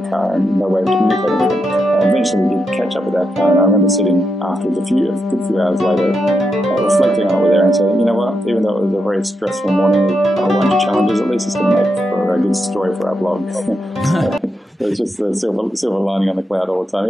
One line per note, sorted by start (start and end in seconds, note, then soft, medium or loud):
0.00 3.33 G3 medium
0.87 1.12 F#4 medium
1.10 1.27 G4 medium
1.27 1.41 A4 medium
1.40 1.49 F#4 medium
1.50 1.63 E4 medium
1.64 1.71 D4 medium
1.70 1.77 C4 medium
1.79 2.02 D4 medium
2.01 2.67 B3 medium
2.67 3.35 C4 medium
3.34 9.51 G3 medium
3.34 5.08 D4 medium
5.80 5.97 F#4 medium
5.97 6.11 E4 medium
6.14 6.27 D4 medium
6.27 6.38 C4 medium
6.40 6.50 B3 medium
6.52 6.62 A3 medium
6.64 6.76 C4 medium
6.77 7.01 D4 medium
7.03 7.28 E4 medium
7.29 8.80 D4 medium
9.47 9.67 C4 medium
9.68 14.38 G3 medium
9.68 9.92 D4 medium
9.93 10.08 C4 medium
10.09 10.22 D4 medium
10.25 10.36 E4 medium
10.36 10.44 F#4 medium
10.45 10.47 A4 medium
10.50 10.59 G4 medium
10.61 10.64 D4 medium
10.61 10.63 E4 medium
10.66 10.70 E4 medium
10.71 10.80 F#4 medium
10.83 10.93 G4 medium
10.93 11.08 F#4 medium
11.09 11.54 E4 medium
11.55 11.71 D4 medium
11.71 11.76 C4 medium
11.77 11.82 B3 medium
11.84 11.96 C4 medium
11.97 13.33 B3 medium
13.95 14.33 C4 medium
14.32 14.38 D4 medium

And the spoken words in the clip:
car and no way of communicating with them. Eventually, we did catch up with our car and I remember sitting afterwards, a few, a good few hours later, uh, reflecting on it with Erin, saying, you know what, even though it was a very stressful morning with a whole bunch of challenges, at least it's going to make for a good story for our blog. it's just the silver, silver lining on the cloud all the time.